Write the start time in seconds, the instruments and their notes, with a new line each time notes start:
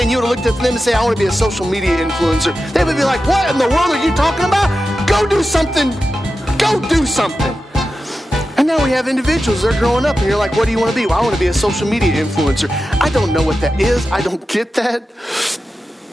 0.01 nylon-string guitar F2 F3 C4 F4, upright bass F2, clean electric guitar A5, muted nylon-string guitar stroke, kick, closed hi-hat, maracas
0.24 nylon-string guitar C4, clean electric guitar F5, cross-stick, closed hi-hat, low agogo, maracas
0.37 upright bass C2, clean electric guitar A5, closed hi-hat, high conga
0.48 clean electric guitar C6, kick, closed hi-hat, maracas
0.60 clean electric guitar F5, cross-stick, low agogo
0.70 upright bass F2, nylon-string guitar F3, clean electric guitar A5, closed hi-hat, high conga, maracas
0.83 closed hi-hat
0.93 nylon-string guitar G2, upright bass G2, clean electric guitar D5, kick, cross-stick, closed hi-hat, low agogo, maracas
1.07 high conga
1.16 nylon-string guitar D4, clean electric guitar B5, closed hi-hat, high conga, low conga, maracas
1.29 upright bass G2, cross-stick, closed hi-hat, high conga, low agogo
1.40 nylon-string guitar A2, clean electric guitar G5, kick, closed hi-hat, maracas
1.52 upright bass D2, clean electric guitar B5
1.63 nylon-string guitar B2, closed hi-hat, low conga, low agogo, maracas
1.75 clean electric guitar G5, closed hi-hat
1.85 upright bass C2, nylon-string guitar C3, tonewheel organ C4 E4 G4, accordion C4, trumpet E4, clean electric guitar E5, kick, closed hi-hat, maracas
1.98 clean electric guitar G5
2.09 nylon-string guitar C4, accordion C4, trumpet E4, clean electric guitar C6, cross-stick, closed hi-hat, low agogo, maracas
2.21 upright bass G2, closed hi-hat, high conga
2.32 clean electric guitar G5, kick, closed hi-hat, maracas
2.45 clean electric guitar C6, cross-stick, low agogo
2.55 upright bass C2, nylon-string guitar E3, clean electric guitar E5, closed hi-hat, high conga, low conga, maracas
2.68 closed hi-hat
2.79 upright bass C3, nylon-string guitar E4, accordion E4, trumpet G4, kick, cross-stick, closed hi-hat, low agogo, maracas
2.90 clean electric guitar E5
3.01 accordion G4, trumpet B4, closed hi-hat, high conga, maracas
3.14 upright bass C2, cross-stick, closed hi-hat, high conga, low agogo
3.24 nylon-string guitar G2, kick, closed hi-hat, maracas
3.37 upright bass G2, clean electric guitar G5
3.47 nylon-string guitar G3, clean electric guitar C6, cross-stick, closed hi-hat, low conga, low agogo, maracas
3.60 clean electric guitar E5, closed hi-hat
3.69 upright bass F2, nylon-string guitar F2, tonewheel organ F4 A4 C5, accordion F4, trumpet A4, clean electric guitar A5, kick, closed hi-hat, maracas
3.94 nylon-string guitar C4, clean electric guitar F5, cross-stick, closed hi-hat, low agogo, maracas
4.06 upright bass C2, clean electric guitar A5, closed hi-hat, high conga
4.16 nylon-string guitar E2, accordion A4, trumpet C5, clean electric guitar C6, kick, closed hi-hat, maracas
4.29 accordion G4, trumpet B4, clean electric guitar F5, cross-stick, low agogo
4.39 nylon-string guitar F2, upright bass F#2, accordion F4, trumpet A4, clean electric guitar A5, closed hi-hat, high conga, low conga, maracas
4.51 closed hi-hat
4.62 nylon-string guitar G2, upright bass G2, tonewheel organ D4 G4 B4, trumpet B4, clean electric guitar D5, kick, cross-stick, closed hi-hat, low agogo, maracas
4.67 accordion G4
4.76 clean electric guitar G5
4.86 nylon-string guitar D4, clean electric guitar B5, closed hi-hat, high conga, maracas
4.98 upright bass G2, cross-stick, closed hi-hat, high conga, low agogo
5.08 clean electric guitar G5, kick, closed hi-hat, maracas
5.21 upright bass D2, clean electric guitar B5
5.31 nylon-string guitar D3, closed hi-hat, low conga, low agogo, maracas
5.44 clean electric guitar G5, closed hi-hat
5.54 upright bass C2, nylon-string guitar C3, tonewheel organ E4 C5, clean electric guitar E5, kick, closed hi-hat, maracas
5.67 clean electric guitar G5
5.77 nylon-string guitar C4, clean electric guitar C6, cross-stick, closed hi-hat, low agogo, maracas
5.91 upright bass G2, closed hi-hat
6.01 clean electric guitar G5, kick, closed hi-hat, maracas
6.14 clean electric guitar C6, cross-stick, low agogo
6.24 upright bass C2, nylon-string guitar E3, clean electric guitar E5, closed hi-hat, high conga, low conga, maracas
6.37 closed hi-hat
6.47 upright bass C3, nylon-string guitar E4, kick, cross-stick, closed hi-hat, low agogo, maracas
6.59 clean electric guitar E5
6.70 nylon-string guitar C4, closed hi-hat, high conga, maracas
6.83 upright bass C2, cross-stick, closed hi-hat, high conga, low agogo
6.93 nylon-string guitar G2, kick, closed hi-hat, maracas
7.06 upright bass E2, clean electric guitar G5
7.16 nylon-string guitar G3, clean electric guitar C6, cross-stick, closed hi-hat, low conga, low agogo, maracas
7.29 clean electric guitar E5, closed hi-hat
7.39 upright bass F2, nylon-string guitar A2 C3 F3, accordion C4 F4 A4, tonewheel organ F4 A4, clean electric guitar C5 F5 A5, trumpet C5, kick, snare, low conga, low agogo, maracas
7.75 upright bass F2, nylon-string guitar A2 C3 F3, accordion C4 F4 A4, clean electric guitar C5 F5 A5, trumpet C5, kick, snare, low conga, low agogo, maracas
8.31 upright bass G1, nylon-string guitar B2 D3 G3, tonewheel organ D4 G4 B4, accordion D4 G4 B4, trumpet B4, clean electric guitar D5 G5 B5, kick, snare, low conga, low agogo, maracas
8.78 upright bass G1, nylon-string guitar B2 D3 G3, accordion D4 G4 B4, trumpet B4, clean electric guitar D5 G5 B5, kick, snare, low conga, low agogo, maracas
9.24 upright bass C2, nylon-string guitar C3 E3 G3 C4 E4, tonewheel organ E4 G4 C5, clean electric guitar C6, kick, maracas
9.37 snare
9.47 upright bass G2, nylon-string guitar C4, clean electric guitar C5, snare, low agogo, maracas
9.60 upright bass C2, clean electric guitar C6
9.70 nylon-string guitar E3, clean electric guitar E5, kick, snare, maracas
9.83 snare, high conga, low agogo
9.93 clean electric guitar C6, muted nylon-string guitar stroke, low conga, maracas
10.06 clean electric guitar E5, high conga
10.17 nylon-string guitar G2, clean electric guitar C5, kick, snare, low agogo, maracas
10.29 snare
10.41 nylon-string guitar C4, clean electric guitar E5, maracas
10.52 clean electric guitar C5, snare, low agogo
10.63 nylon-string guitar E3, kick, maracas
10.76 clean electric guitar E5, snare, high conga
10.86 clean electric guitar C5, snare, low conga, low agogo, maracas
10.99 clean electric guitar C6
11.08 nylon-string guitar F2 F4, upright bass F2, tonewheel organ F4 A4, kick, snare, maracas
11.22 clean electric guitar A4, snare
11.31 upright bass C2, nylon-string guitar C4, snare, low agogo, maracas
11.45 upright bass F2, clean electric guitar C5
11.54 nylon-string guitar F3, clean electric guitar A4, kick, snare, maracas
11.66 clean electric guitar A5, snare, high conga, low agogo
11.78 nylon-string guitar A3, low conga, maracas
11.91 high conga
11.99 nylon-string guitar G2 G4, upright bass G2, tonewheel organ D4 G4 B4, clean electric guitar G5, kick, snare, low agogo, maracas
12.14 clean electric guitar B4, snare
12.24 nylon-string guitar D4, maracas
12.36 clean electric guitar G5, snare, low agogo
12.46 nylon-string guitar D3, clean electric guitar B4, kick, maracas
12.59 snare, high conga
12.69 nylon-string guitar B3, clean electric guitar G5, low conga, low agogo, maracas
12.91 upright bass C2, nylon-string guitar C3 E4, tonewheel organ E4 C5, clean electric guitar G5, kick, snare, maracas
13.05 snare
13.15 upright bass G2, nylon-string guitar C4, clean electric guitar G4, snare, low agogo, maracas
13.28 upright bass C2, clean electric guitar G5
13.38 nylon-string guitar E3, clean electric guitar C5, kick, snare, maracas
13.50 snare, high conga, low agogo
13.60 nylon-string guitar G3, clean electric guitar G5, low conga, maracas
13.74 clean electric guitar C5, high conga
13.83 nylon-string guitar G2, clean electric guitar G4, kick, snare, low agogo, maracas
13.97 snare
14.05 nylon-string guitar C4, clean electric guitar C5, maracas
14.18 clean electric guitar G4, snare, low agogo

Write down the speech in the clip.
and you would have looked at them and say, I want to be a social media influencer, they would be like, What in the world are you talking about? Go do something. Go do something. And now we have individuals, they're growing up, and you're like, What do you want to be? Well, I want to be a social media influencer. I don't know what that is. I don't get that.